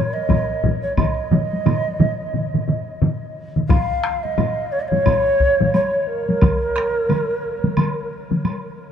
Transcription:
Already playing: C#5
0.13 D#5, taiko high
0.29 taiko, taiko low-mid, taiko high, high woodblock
0.50 taiko high
0.64 taiko, taiko low-mid, taiko high
0.81 C#5, taiko high
0.96 D#5, taiko, taiko low-mid, taiko mid, taiko high, high woodblock
1.31 taiko low-mid, taiko mid, taiko high
1.53 taiko high
1.66 taiko low-mid, taiko mid, taiko high, high woodblock
1.88 taiko high
2.00 taiko low-mid, taiko mid, taiko high
2.21 taiko high
2.34 taiko low-mid, taiko mid
2.54 taiko low-mid, taiko mid
2.68 taiko low-mid, taiko mid
3.02 taiko low-mid, taiko mid
3.56 taiko low-mid, taiko mid
3.69 F5, taiko, taiko low-mid, taiko high, high woodblock
4.04 taiko rim, high woodblock
4.23 D#5, taiko high
4.38 taiko low-mid, taiko high, high woodblock
4.72 C#5
4.80 D#5
4.88 C#5
4.92 taiko low-mid, taiko high
5.06 taiko, taiko low-mid, taiko high, high woodblock
5.40 taiko
5.61 taiko low-mid, taiko high
5.73 C#5, taiko high, high woodblock
6.02 C#5
6.07 A#4
6.29 taiko high
6.41 taiko, taiko mid, taiko high, high woodblock
6.76 taiko rim, high woodblock
7.09 taiko mid, taiko high, high woodblock
7.64 taiko mid, taiko high
7.77 taiko mid, taiko high, high woodblock
8.31 taiko mid, taiko high
8.45 taiko high, high woodblock

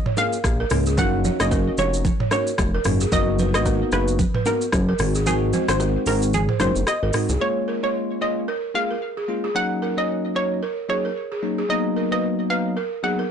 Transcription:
0.06 C#5, mid tom
0.17 A#3 C#4 F4 G#4 A#4 F5, low bongo, shaker
0.33 shaker
0.44 A#1, kick, cross-stick, high bongo, shaker
0.60 A#4
0.70 C#2 A#3 C#4 F4 G#4, cross-stick, mid tom, open hi-hat, shaker
0.86 G#4, shaker
0.97 F#1 A#3 C#4 D#4 F#4 A#4 F#5, kick, low conga, shaker
1.25 C#5, low conga, shaker
1.40 F#1 A#3 C#4 D#4 F#4 C#5 D#5, cross-stick, low bongo, shaker
1.51 A#4, kick, high bongo, shaker
1.78 F1 A#3 C#4 D#4 F#4 C#5, low bongo, shaker
1.94 shaker
2.05 kick, low conga, shaker
2.20 C#5, mid tom
2.31 A#3 C#4 D#4 F#4 A#4 C#5, cross-stick, low bongo, shaker
2.47 shaker
2.58 F1, kick, cross-stick, high bongo, shaker
2.74 A#4
2.84 F#1 A#3 C#4 D#4 F#4, cross-stick, mid tom, open hi-hat, shaker
3.01 G#4, shaker
3.12 F#1 A#3 B3 D#4 F#4 A#4 D#5, kick, low conga, shaker
3.39 B4, low conga, shaker
3.54 G#1 A#3 B3 D#4 F#4 B4 D#5, cross-stick, low bongo, shaker
3.66 A#4, kick, high bongo, shaker
3.92 F#1 A#3 B3 D#4 F#4 B4, cross-stick, low bongo, shaker
4.08 shaker
4.19 kick, low conga, shaker
4.34 B4, mid tom
4.46 A#3 B3 D#4 F#4 A#4, low bongo, shaker
4.61 shaker
4.72 F#1, kick, cross-stick, high bongo, shaker
4.89 A#4
4.99 G#1 G#3 C4 D#4 F#4, cross-stick, mid tom, open hi-hat, shaker
5.15 G#4, shaker
5.26 G#3 C4 D#4 F#4 G#4 A#4, low conga, shaker
5.53 C5, low conga, shaker
5.68 G#1 G#3 C4 D#4 F#4 C5, cross-stick, low bongo, shaker
5.80 A#4, high bongo, shaker
6.06 G#1 G#3 C4 D#4 F#4 A#4 C5, open hi-hat, low bongo, shaker
6.22 shaker
6.34 G#4, low conga, shaker
6.49 C5, mid tom
6.60 F#1 G#3 C4 D#4 F#4 A#4 C5, cross-stick, low bongo, shaker
6.76 F#1, shaker
6.87 D#5, cross-stick, high bongo, shaker
7.03 G#1 A#4
7.13 G#3 C4 D#4 F#4, cross-stick, mid tom, open hi-hat, shaker
7.29 C2 G#4, shaker
7.40 G#3 A#3 C#4 F4 C#5
7.68 A#4
7.83 G#3 A#3 C#4 F4 C#5
8.21 G#3 A#3 C#4 F4 C#5 D#5
8.48 A#4
8.74 G#3 A#3 C#4 F4 G#4 F5
8.91 A#4
9.17 G#4
9.28 G#3 A#3 C#4 F4
9.44 G#4
9.55 F#3 A#3 C#4 D#4 F#5
9.82 A#4
9.97 F#3 A#3 C#4 D#4 C#5 D#5
10.35 F#3 A#3 C#4 D#4 C#5
10.63 A#4
10.89 F#3 A#3 C#4 D#4 G#4 C#5
11.05 A#4
11.32 G#4
11.42 F#3 A#3 C#4 D#4
11.58 G#4
11.69 F#3 A#3 B3 D#4 D#5
11.96 A#4
12.11 F#3 A#3 B3 D#4 B4 D#5
12.49 F#3 A#3 B3 D#4 B4 F5
12.77 A#4
13.03 F#3 A#3 B3 D#4 G#4 F#5
13.19 A#4

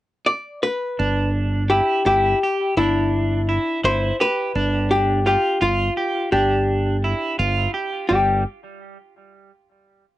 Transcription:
0.26 D5
0.63 B4
0.99 G1 D4
1.70 E4 G4
2.06 G1 E4 G4
2.43 G4
2.77 G1 D4 E4
3.49 E4
3.84 G1 E4 C5
4.20 G4 B4
4.55 G1 D4
4.91 G4
5.26 F4 G4
5.61 G1 F4
5.97 G4
6.32 G1 D4 G4
7.04 E4
7.39 G1 F4
7.74 G4
8.09 G1 G3 G4

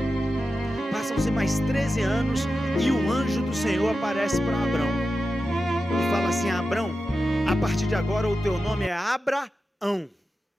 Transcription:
Already playing: G1 C3 G3 C4 E4 G4 C5 E5 C6
0.00 C4
0.39 A#3
0.78 C#4
1.17 G#1 G#2 D#3 G#3 C4 D#4 G#4 C5 D#5
1.77 A#3
1.97 C4
2.36 D#2 C#4
2.74 G#3 D#4 F4 C5
3.15 C4
3.54 D#4
3.93 C#4
4.32 A#1 A#2 F3 A#3 C#4 F4 A#4 C#5 F5 C#6
5.51 F2 F4
5.89 A#3 C#4 F4 G#4
7.09 C#2 D#4
7.48 G#1 G#2 G#3 D#4 F4 G#4 D#5 F5 C6
8.67 C2

